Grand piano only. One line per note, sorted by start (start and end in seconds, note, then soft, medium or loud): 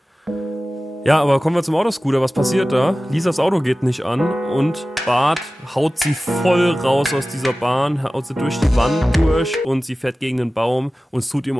0.27 2.32 G#3 medium
0.27 2.32 D#4 medium
0.27 2.33 B4 medium
2.36 4.15 B2 medium
2.36 4.15 G3 medium
2.36 4.15 F#4 medium
2.36 4.16 B4 medium
4.19 6.23 G#3 medium
4.19 6.24 F#4 medium
4.19 6.24 B4 medium
6.27 8.32 A#2 medium
6.27 8.32 F#3 medium
6.27 8.32 E4 medium
6.27 8.33 A#4 medium
8.36 8.62 A#2 medium
8.36 8.62 F#3 soft
8.36 8.62 E4 soft
8.36 8.63 A#4 medium
8.62 9.41 G#3 medium
8.62 9.41 D#4 medium
8.62 9.42 B4 loud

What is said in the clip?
Ja, aber kommen wir zum Autoscooter. Was passiert da? Lisas Auto geht nicht an und Bart haut sie voll raus aus dieser Bahn, haut sie durch die Wand durch und sie fährt gegen den Baum und es tut ihm